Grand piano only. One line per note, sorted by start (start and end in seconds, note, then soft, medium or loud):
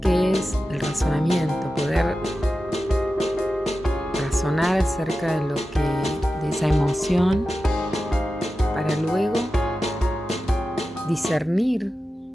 0.05 0.96 G#1 medium
0.05 0.97 G#2 medium
0.05 0.40 D#4 medium
0.05 0.40 G#4 medium
0.05 0.40 C5 medium
0.05 0.40 G#5 loud
0.53 0.81 D#5 soft
0.53 0.80 C6 medium
0.82 1.00 G5 medium
0.82 1.27 D#6 medium
1.01 1.92 C2 medium
1.01 1.92 C3 medium
1.01 1.20 E4 medium
1.01 1.20 A#4 medium
1.01 1.20 C5 medium
1.01 1.20 G5 medium
1.29 1.42 E4 medium
1.29 1.42 A#4 medium
1.29 1.42 C5 medium
1.29 1.42 G5 medium
1.48 1.83 E4 medium
1.48 1.83 A#4 medium
1.48 1.83 C5 medium
1.48 1.83 G5 medium
1.95 3.81 G#1 medium
1.95 3.81 G#2 medium
1.95 2.30 F4 medium
1.95 2.30 G#4 medium
1.95 2.30 C5 medium
1.95 2.30 G#5 loud
2.42 2.77 F4 medium
2.42 2.77 G#4 medium
2.42 2.77 C5 medium
2.42 2.77 D#5 medium
2.89 3.09 F4 medium
2.89 3.09 G#4 medium
2.89 3.09 C5 medium
2.89 3.09 D#5 medium
3.17 3.31 F4 medium
3.17 3.31 G#4 medium
3.17 3.31 C5 medium
3.17 3.31 D#5 medium
3.37 3.72 F4 medium
3.37 3.72 G#4 medium
3.37 3.72 C5 medium
3.37 3.72 D#5 medium
3.84 5.71 C#2 medium
3.84 5.71 C#3 medium
3.84 4.19 F4 loud
3.84 4.19 G#4 medium
3.84 4.20 C#5 medium
3.84 4.20 G#5 loud
4.33 4.67 F4 medium
4.33 4.68 G#4 medium
4.33 4.68 C#5 medium
4.33 4.68 G#5 medium
4.79 4.99 F4 medium
4.79 4.99 G#4 medium
4.79 4.99 C#5 medium
4.79 4.99 G#5 medium
5.08 5.21 F4 medium
5.08 5.21 G#4 medium
5.08 5.21 C#5 medium
5.08 5.21 F5 medium
5.28 5.62 F4 medium
5.28 5.62 G#4 medium
5.28 5.62 C#5 medium
5.28 5.63 G#5 medium
5.76 7.61 D#2 medium
5.76 7.62 D#3 medium
5.76 6.10 D#4 loud
5.76 6.10 G4 medium
5.76 6.10 A#4 medium
5.76 6.10 G5 loud
6.22 6.57 D#4 medium
6.22 6.57 G4 medium
6.22 6.58 A#4 medium
6.22 6.58 G5 medium
6.69 6.89 D#4 medium
6.69 6.89 G4 medium
6.69 6.89 A#4 medium
6.69 6.89 G5 medium
6.99 7.17 D#5 soft
6.99 7.17 C6 medium
7.18 7.45 C#5 medium
7.18 7.45 A#5 medium
7.46 7.91 A#4 medium
7.46 7.91 G5 medium
7.64 8.56 G#1 medium
7.64 8.56 G#2 medium
7.64 7.83 D#4 loud
7.64 7.84 G#4 loud
7.64 7.84 C5 medium
7.64 7.84 G#5 loud
7.94 8.06 D#4 medium
7.94 8.06 G#4 medium
7.94 8.06 C5 medium
7.94 8.07 G#5 medium
8.11 8.46 D#4 medium
8.11 8.46 G#4 medium
8.11 8.46 C5 medium
8.11 8.47 F5 medium
8.59 9.50 G#1 medium
8.59 9.50 G#2 medium
8.59 8.94 D#4 medium
8.59 8.94 G#4 medium
8.59 8.94 C5 medium
8.59 8.94 F#5 medium
9.07 9.42 D#4 medium
9.07 9.42 G#4 medium
9.07 9.42 C5 medium
9.07 9.42 F#5 medium
9.54 11.38 G#1 medium
9.54 11.38 G#2 medium
9.54 9.73 F4 loud
9.54 9.73 G#4 loud
9.54 9.73 C#5 loud
9.54 9.73 G#5 loud
9.82 9.95 F4 medium
9.82 9.95 G#4 medium
9.82 9.95 C#5 medium
9.82 9.95 A#5 medium
10.01 10.36 F4 medium
10.01 10.36 G#4 medium
10.01 10.36 C#5 medium
10.01 10.36 A#5 medium
10.48 10.83 F4 medium
10.48 10.83 G#4 medium
10.48 10.83 C#5 medium
10.48 10.83 G5 medium
10.96 11.24 G5 medium
10.96 11.23 D#6 medium
11.24 11.38 F5 medium
11.24 11.38 C#6 medium